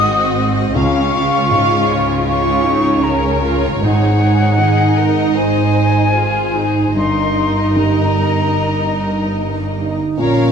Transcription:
Already playing: G#1 G#2 D#3 F#4 D#5 D#6
0.00 C4
0.38 C4
0.75 C#2 C#3 C#4 F4 F5 C#6
1.14 F4
1.50 G#2 F5
1.88 C#5
2.27 F4 C#5 C#6
2.67 D#4
3.04 C#4 A#4 A#5
3.43 F4
3.81 G#1 G#2 D#4 G#4 F#5
4.20 D#4
4.57 D#3 G#4 D#5
4.98 A#4
5.37 C5 G#5
6.15 F4 G#4 C5
6.56 D#4
6.95 G1 G2 D#4 A#4 D#5 C6
7.76 G3 A#5
9.78 D#4
10.18 A#1 A#2 A#3 C#4 A#4 C#5 F5

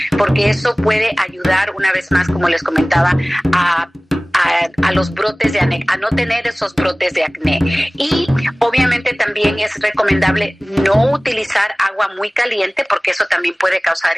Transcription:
0.12 high conga
0.29 high conga, low conga
0.45 high conga, low conga
0.62 high conga
0.78 high conga
0.95 high conga
1.12 high conga
1.28 high conga
1.45 high conga
1.78 high conga
1.95 high conga
2.11 high conga
2.28 high conga
2.45 high conga
2.62 high conga
2.78 high conga
2.95 high conga, low conga
3.12 high conga, low conga
3.28 high conga
3.45 high conga
3.61 high conga
3.78 high conga
3.95 high conga
4.11 high conga
4.45 high conga
4.61 high conga
4.78 high conga
4.95 high conga
5.12 high conga
5.28 high conga
5.44 high conga
5.61 high conga, low conga
5.78 high conga
5.94 high conga
6.11 high conga
6.28 high conga
6.45 high conga
6.61 high conga
6.78 high conga
7.11 high conga
7.28 high conga
7.45 high conga
7.61 high conga
7.78 high conga
7.95 high conga
8.11 high conga
8.28 high conga, low conga
8.45 high conga
8.62 high conga
8.78 high conga
8.95 high conga
9.11 high conga
9.28 high conga
9.44 high conga
9.77 high conga
9.94 high conga
10.11 high conga
10.27 high conga
10.44 high conga
10.61 high conga
10.77 high conga
10.94 high conga, low conga
11.11 high conga
11.28 high conga

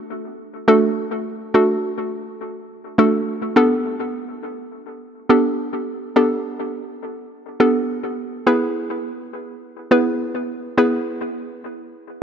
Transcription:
Already playing: A3 D4 F#4 A4
0.68 A3 D4 F#4 A4
1.54 A3 D4 F#4 A4
2.98 A3 D4 F#4 A4
3.56 B3 D4 G4 A4
5.29 B3 D4 G4 A4
6.16 B3 D4 G4 A4
7.60 B3 D4 G4 A4
8.47 B3 E4 G#4 B4
9.91 B3 E4 G#4 B4
10.78 B3 E4 G#4 B4

